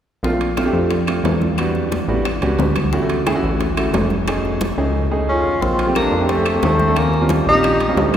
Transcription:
0.23 analog synth bass A#1, grand piano A3 C4 D4 F4, high bongo, high conga
0.32 grand piano A3 C4 D4 F4
0.41 high bongo, high conga, high timbale
0.57 grand piano A3 C4 D4 F4, high bongo, high conga, high timbale, low timbale, claves
0.65 grand piano A3 C4 D4 G4
0.73 analog synth bass F2, high conga
0.91 high bongo, high conga, high timbale
1.07 grand piano A3 C4 D4 F4, high bongo, high conga, high timbale, claves
1.24 analog synth bass E2, high bongo, low bongo, high conga, high timbale, low timbale
1.41 high bongo, high conga
1.58 grand piano G3 B3 D4 F#4, high bongo, high conga, high timbale, claves
1.75 high bongo, high conga
1.92 high bongo, high conga, high timbale, low timbale
2.08 analog synth bass A1, grand piano G3 B3 D4 F#4
2.25 high bongo, high conga, high timbale, claves
2.42 analog synth bass C#2, grand piano G3 B3 C#4 F#4, high bongo, high conga, high timbale
2.58 analog synth bass D2, high bongo, low bongo, high conga, low timbale
2.76 high bongo, high conga, high timbale, claves
2.93 grand piano A3 C#4 E4 F#4, high bongo, high conga
3.02 grand piano A3 C#4 E4 F#4
3.10 high bongo, high conga, high timbale
3.27 grand piano A3 C#4 E4 G#4, high bongo, high conga, high timbale, low timbale, claves
3.35 grand piano A3 C#4 E4 F#4
3.43 analog synth bass A1, high conga
3.60 high bongo, high conga, high timbale
3.77 grand piano A3 C#4 E4 F#4, high bongo, high conga, high timbale, claves
3.93 analog synth bass F1, high bongo, low bongo, high conga, high timbale, low timbale
4.10 high bongo, high conga
4.27 grand piano A3 C#4 D#4 G#4, high bongo, high conga, high timbale, claves
4.44 high bongo, high conga
4.61 high bongo, high conga, high timbale, low timbale
4.78 analog synth bass C#2, grand piano A3 C#4 D#4 G#4
5.11 grand piano A3 C#4 D#4 G#4
5.29 tenor saxophone C#4, flute F4
5.62 analog synth bass A#1, tenor saxophone C4, flute F4, high bongo, high conga
5.79 high bongo, high conga, high timbale
5.87 grand piano A3 C4 D4 G4
5.95 tenor saxophone A#3, flute D4, high bongo, high conga, high timbale, low timbale, claves
6.12 analog synth bass F2, high conga
6.21 grand piano A3 C4 D4 G4
6.29 tenor saxophone A3, flute C4, high bongo, high conga, high timbale
6.46 high bongo, high conga, high timbale, claves
6.54 grand piano A3 C4 D4 G4
6.62 analog synth bass D#2, tenor saxophone A3, flute C4, high bongo, low bongo, high conga, high timbale, low timbale
6.79 high bongo, high conga
6.88 grand piano A3 C4 D4 A4
6.96 tenor saxophone A#3, flute C#4, high bongo, high conga, high timbale, claves
7.13 high bongo, high conga
7.21 grand piano G3 C4 C#4 F4
7.29 high bongo, high conga, high timbale, low timbale
7.46 analog synth bass A#1, tenor saxophone D#4, flute G4
7.55 grand piano G3 C4 C#4 F4
7.63 high bongo, high conga, high timbale, claves
7.80 high bongo, high conga, high timbale
7.88 grand piano G3 C4 C#4 F4
7.96 analog synth bass D2, high bongo, low bongo, high conga, low timbale

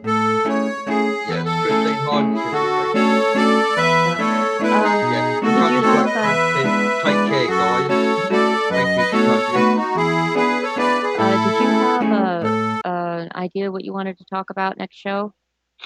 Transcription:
0.04 hollow-body jazz guitar A2, accordion A4
0.45 hollow-body jazz guitar A3 C#4 E4 G#4
0.49 accordion C#5
0.87 hollow-body jazz guitar A3 C#4 E4 G#4, accordion G#4
1.28 hollow-body jazz guitar E2, accordion A4
1.35 accordion B4
1.45 accordion A4
1.69 hollow-body jazz guitar A3 C#4 E4 G#4
2.12 hollow-body jazz guitar A3 C#4 E4 G#4
2.34 accordion E4 G#4
2.52 hollow-body jazz guitar D3, accordion F#4 A4
2.94 hollow-body jazz guitar A3 C#4 D4 F#4, accordion A4 C#5
3.35 hollow-body jazz guitar A3 C#4 D4 F#4, accordion A4 D5
3.77 hollow-body jazz guitar E2, accordion B4 E5
4.18 hollow-body jazz guitar A3 B3 D4 E4, accordion A4 C#5
4.59 hollow-body jazz guitar A3 B3 D4 E4, accordion E4
4.64 accordion B4
4.83 accordion D#4 G#4
5.02 hollow-body jazz guitar B2
5.42 hollow-body jazz guitar A3 B3 D#4 F#4, accordion F#4 A4
5.81 hollow-body jazz guitar A3 B3 D#4 F#4, accordion A4 C#5
6.04 accordion B4 D#5
6.21 hollow-body jazz guitar E2, accordion B4 E5
6.64 hollow-body jazz guitar G#3 B3 D4 E4, accordion B4 E5
7.05 hollow-body jazz guitar G#3 B3 D4 E4, accordion B4 D5
7.27 accordion E4 G#4
7.48 hollow-body jazz guitar F#2, accordion F#4 A4
7.88 hollow-body jazz guitar A3 C#4 E4 F#4, accordion A4 C#5
8.30 hollow-body jazz guitar A3 C#4 E4 F#4, accordion A4 D5
8.70 hollow-body jazz guitar F#2, accordion B4 D#5
8.83 accordion D#5
8.97 accordion B4 D#5
9.12 hollow-body jazz guitar A3 B3 D#4 F#4, accordion A4 C#5
9.53 hollow-body jazz guitar A3 B3 D#4 F#4, accordion F#4 B4
9.76 accordion D#4 F#4
9.95 hollow-body jazz guitar E2, accordion E4 G#4
10.35 hollow-body jazz guitar B3 D4 E4 G#4, accordion G#4 B4
10.62 accordion A4 C#5
10.76 hollow-body jazz guitar B3 D4 E4 G#4, accordion B4 D5
11.03 accordion G#4 B4
11.17 hollow-body jazz guitar A2, accordion E4 A4
11.60 hollow-body jazz guitar A3 C#4 E4 G#4
12.01 hollow-body jazz guitar A3 C#4 E4 G#4
12.41 hollow-body jazz guitar A2, accordion A4

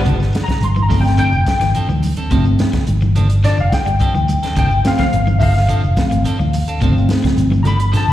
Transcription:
0.05 fingered electric bass G1, clean electric guitar C3 F3 D4 A4, muted clean electric guitar stroke, kick, closed hi-hat, low conga, shekere
0.19 muted clean electric guitar stroke, snare, shekere
0.33 muted clean electric guitar stroke, snare, closed hi-hat, high conga, shekere
0.44 tine electric piano A#5, shekere
0.48 clean electric guitar F3, kick, snare, closed hi-hat, high conga
0.60 fingered electric bass G1, tine electric piano C6, closed hi-hat, high conga, shekere
0.76 clean electric guitar E3, high conga, shekere
0.83 tine electric piano A#5
0.88 tine electric piano F3 A3 C4, clean electric guitar F3 C4 D4 A4, kick, open hi-hat, low conga, shekere
1.01 tine electric piano G5, muted clean electric guitar stroke, shekere
1.07 snare
1.17 clean electric guitar D3 F3 C4 D4 A4, tine electric piano G5, closed hi-hat, shekere
1.31 fingered electric bass F1, muted clean electric guitar stroke, shekere
1.46 muted clean electric guitar stroke, kick, snare, closed hi-hat, high conga, shekere
1.60 fingered electric bass G1, clean electric guitar E3, muted clean electric guitar stroke, snare, closed hi-hat, shekere
1.74 clean electric guitar F3 C4 D4 A4, closed hi-hat, shekere
1.89 fingered electric bass D2, clean electric guitar E3, muted clean electric guitar stroke, high conga, shekere
2.03 muted clean electric guitar stroke, open hi-hat, high conga, shekere
2.17 clean electric guitar C4 D4 A4, muted fingered electric bass stroke, closed hi-hat, shekere
2.31 fingered electric bass G1, clean electric guitar C3 F3 C4 D4 A4, tine electric piano F3 A3 C4, kick, closed hi-hat, low conga, shekere
2.45 muted clean electric guitar stroke, shekere
2.59 muted clean electric guitar stroke, snare, closed hi-hat, high conga, shekere
2.72 clean electric guitar F3, kick, snare, closed hi-hat, low conga, shekere
2.87 fingered electric bass G1, closed hi-hat, high conga, shekere
3.01 clean electric guitar E3, high conga, shekere
3.15 clean electric guitar F3 C4 D4 A4, closed hi-hat, low conga, shekere
3.29 muted clean electric guitar stroke, closed hi-hat, shekere
3.43 clean electric guitar D3 F3 C4 D4 A4, tine electric piano D5, snare, closed hi-hat, shekere
3.58 fingered electric bass F1, tine electric piano F5, muted clean electric guitar stroke, shekere
3.69 tine electric piano F#5, muted clean electric guitar stroke, kick, closed hi-hat, high conga, shekere
3.74 tine electric piano G5, snare
3.86 fingered electric bass G1, clean electric guitar G3, muted clean electric guitar stroke, closed hi-hat, shekere
3.99 clean electric guitar F3 C4 D4 A4, kick, closed hi-hat, shekere
4.14 fingered electric bass D2, clean electric guitar E3, muted clean electric guitar stroke, high conga, shekere
4.28 muted clean electric guitar stroke, closed hi-hat, high conga, shekere
4.43 clean electric guitar C4 D4 A4, muted fingered electric bass stroke, snare, closed hi-hat, shekere
4.56 fingered electric bass G1, clean electric guitar C3 F3 C4 D4 A4, tine electric piano G5, kick, closed hi-hat, low conga, shekere
4.70 muted clean electric guitar stroke, shekere
4.84 tine electric piano F3 A3 C4 F5, muted clean electric guitar stroke, snare, closed hi-hat, high conga, shekere
4.99 clean electric guitar F3, tine electric piano F5, kick, snare, closed hi-hat, low conga, shekere
5.13 fingered electric bass G1, closed hi-hat, shekere
5.27 clean electric guitar E3, high conga, shekere
5.39 clean electric guitar F3 C4 A4, tine electric piano E5 F5, muted clean electric guitar stroke, kick, open hi-hat, low conga, shekere
5.54 muted clean electric guitar stroke, snare, shekere
5.69 clean electric guitar D3 F3 C4 D4 A4, closed hi-hat, shekere
5.83 fingered electric bass F1, muted clean electric guitar stroke, shekere
5.97 tine electric piano F3 A3 C4, muted clean electric guitar stroke, kick, snare, closed hi-hat, high conga, shekere
6.11 fingered electric bass G1, clean electric guitar E3, muted clean electric guitar stroke, closed hi-hat, shekere
6.25 clean electric guitar F3 C4 D4 A4, closed hi-hat, shekere
6.39 fingered electric bass D2, clean electric guitar E3, muted clean electric guitar stroke, high conga, shekere
6.53 muted clean electric guitar stroke, open hi-hat, shekere
6.68 clean electric guitar C4 D4 A4, muted fingered electric bass stroke, closed hi-hat, shekere
6.81 fingered electric bass G1, clean electric guitar C3 F3 C4 D4 A4, tine electric piano F3 A3 C4, kick, closed hi-hat, low conga, shekere
6.95 muted clean electric guitar stroke, shekere
7.09 muted clean electric guitar stroke, snare, closed hi-hat, high conga, shekere
7.24 clean electric guitar F3, kick, snare, closed hi-hat, high conga, low conga, shekere
7.37 fingered electric bass G1, closed hi-hat, high conga, shekere
7.51 clean electric guitar E3, high conga, shekere
7.63 clean electric guitar F3 D4 A4, tine electric piano A#5, muted clean electric guitar stroke, closed hi-hat, low conga, shekere
7.67 tine electric piano B5
7.79 muted clean electric guitar stroke, closed hi-hat, shekere
7.92 clean electric guitar D3 F3 C4 A4, muted clean electric guitar stroke, snare, closed hi-hat, shekere
7.97 tine electric piano A5
8.07 fingered electric bass F1, muted clean electric guitar stroke, shekere

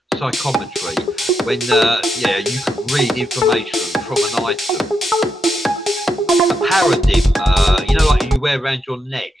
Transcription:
0.12 synth arpeggio sound F#4, kick
0.33 synth arpeggio sound F4, open hi-hat
0.54 synth arpeggio sound G#5, kick
0.76 synth arpeggio sound G#4, open hi-hat
0.97 synth arpeggio sound F#4, kick
1.08 synth arpeggio sound G#4
1.18 open hi-hat
1.29 synth arpeggio sound F#4
1.40 kick
1.50 synth arpeggio sound G#4
1.61 open hi-hat
1.71 synth arpeggio sound A4
1.82 synth arpeggio sound F#4, kick
2.03 synth arpeggio sound F4, open hi-hat
2.25 synth arpeggio sound G#5, kick
2.46 synth arpeggio sound G#4, open hi-hat
2.67 synth arpeggio sound F#4, kick
2.78 synth arpeggio sound G#4
2.88 open hi-hat
2.99 synth arpeggio sound F#4
3.10 kick
3.20 synth arpeggio sound G#4
3.31 open hi-hat
3.42 synth arpeggio sound A4
3.52 synth arpeggio sound F#4, kick
3.74 synth arpeggio sound F4, open hi-hat
3.95 synth arpeggio sound G#5, kick
4.16 synth arpeggio sound G#4, open hi-hat
4.37 synth arpeggio sound F#4, kick
4.48 synth arpeggio sound G#4
4.59 open hi-hat
4.69 synth arpeggio sound F#4
4.80 kick
4.91 synth arpeggio sound G#4
5.01 open hi-hat
5.12 synth arpeggio sound A4
5.23 synth arpeggio sound F#4, kick
5.44 synth arpeggio sound F4, open hi-hat
5.65 synth arpeggio sound G#5, kick
5.86 synth arpeggio sound G#4, open hi-hat
6.08 synth arpeggio sound F#4, kick
6.18 synth arpeggio sound G#4
6.29 synth arpeggio sound F4, open hi-hat
6.40 synth arpeggio sound F4
6.50 kick
6.61 synth arpeggio sound G#4
6.71 open hi-hat
6.82 synth arpeggio sound F4
6.93 synth arpeggio sound F#4, kick, closed hi-hat
7.03 analog synth bass F#1, closed hi-hat
7.14 analog synth bass F#1, synth arpeggio sound F4, open hi-hat
7.25 analog synth bass F#1, closed hi-hat
7.35 synth arpeggio sound G#5, kick, closed hi-hat
7.46 analog synth bass F#1, closed hi-hat
7.57 analog synth bass F#1, synth arpeggio sound G#4, open hi-hat
7.67 analog synth bass F#1, synth arpeggio sound F#4, closed hi-hat
7.78 kick, closed hi-hat
7.88 analog synth bass F#1, synth arpeggio sound G#4, closed hi-hat
7.99 analog synth bass F#1, open hi-hat
8.10 analog synth bass F#1, synth arpeggio sound F#4, closed hi-hat
8.20 kick, closed hi-hat
8.31 analog synth bass F#1, synth arpeggio sound G#4, closed hi-hat

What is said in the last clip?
Psychometry. When uh, yeah, you could read information from an item. You know, a paradigm. Uh, you know, like you wear around your neck.